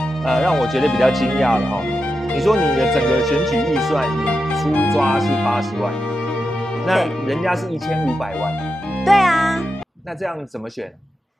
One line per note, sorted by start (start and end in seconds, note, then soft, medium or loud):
0.00 0.74 D#2 medium
0.00 1.73 D#5 medium
0.27 0.54 F5 loud
0.52 0.79 G5 medium
0.78 1.76 C2 medium
0.78 1.25 C5 medium
0.78 1.06 G#5 loud
1.04 1.55 F5 loud
1.29 1.37 G#4 medium
1.53 1.61 G4 medium
1.53 1.80 D#5 medium
1.78 3.71 D2 medium
1.78 2.30 F4 medium
1.78 4.70 A#4 medium
1.78 2.02 F5 loud
2.02 2.10 G5 medium
2.29 3.78 A#4 medium
2.29 2.37 F5 loud
2.54 2.78 G5 loud
2.78 3.03 F5 loud
3.02 3.26 D5 loud
3.27 3.50 D5 loud
3.52 3.60 F5 loud
3.76 4.76 D#2 medium
3.76 4.74 G4 loud
3.76 3.84 G5 loud
4.02 4.10 A#5 loud
4.26 4.34 F5 loud
4.50 4.58 G5 loud
4.74 5.75 G#2 medium
4.74 5.72 F4 medium
4.74 5.24 F4 medium
4.74 4.99 G#5 loud
5.01 5.25 G5 loud
5.25 5.75 G#4 medium
5.25 5.50 F5 medium
5.52 5.60 F5 medium
5.74 7.58 A#2 medium
5.74 6.18 D#4 medium
5.74 7.53 G4 medium
5.74 7.52 A#4 medium
6.27 6.35 D#4 medium
6.52 6.80 G4 medium
6.78 7.05 D4 medium
7.03 7.30 D#4 medium
7.31 7.39 F4 medium
7.56 7.64 D4 soft
7.81 8.27 D#2 medium
7.81 7.89 D#4 medium
7.81 8.06 G5 medium
8.07 8.15 D#4 soft
8.07 8.16 A#5 medium
8.31 8.77 D#2 medium
8.31 8.42 D#4 soft
8.31 8.60 F5 medium
8.58 8.67 D#4 soft
8.58 8.85 G5 medium
8.83 9.26 C2 medium
8.83 8.91 D#4 soft
8.83 9.29 C5 medium
8.83 9.08 G#5 medium
9.06 9.15 D#4 soft
9.06 9.57 F5 medium
9.32 9.75 C2 medium
9.32 9.40 D#4 medium
9.32 9.56 G#4 medium
9.56 9.64 D#4 soft
9.56 9.65 G4 medium
9.56 9.81 D#5 medium
9.80 9.83 F5 medium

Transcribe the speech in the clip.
呃，让我觉得比较惊讶的哈。你说你的整个选举预算，你出抓是八十万，那人家是一千五百万，对啊，那这样怎么选？